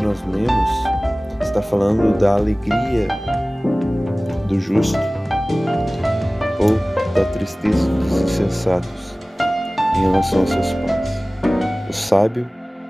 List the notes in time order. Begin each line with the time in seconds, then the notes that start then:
0.47 C2 A5
0.85 G5
1.03 D2 E5
1.40 D#5
1.59 D#2
1.97 G3 A#3 C#4 F4
2.14 G2
2.71 D3 F5
3.10 G5
3.26 C3 F5
3.64 F3 G#3 C4 D4
3.82 A#2
4.37 G#2
4.75 C2 E3 G3 A3 D4
4.93 C3 E5, ride
5.31 G5
5.49 B2 E3 G3 A3 D4, hi-hat pedal, ride
5.67 F5
5.87 snare, ride
6.04 A2 E5, ride
6.41 D5
6.60 G2, hi-hat pedal, ride
6.97 C5, ride
7.15 D#2 D#5, ride
7.71 C#2 E3 F#3 A3 C4, hi-hat pedal, ride
8.11 F3 G3 A#3 C#4
8.27 A#1, ride
8.82 G1, hi-hat pedal, ride
9.21 muted upright bass stroke, ride
9.38 F1 F5, ride
9.78 A5
9.92 E1, hi-hat pedal, ride
10.14 G5
10.32 G3 A3 C4 D4, snare, ride
10.48 F1 F5, ride
10.68 snare
10.86 E5, snare
11.03 G1, hi-hat pedal, ride
11.43 F#3 A#3 B3 D#4 D5, ride
11.60 G#1 F#5, ride
11.99 ride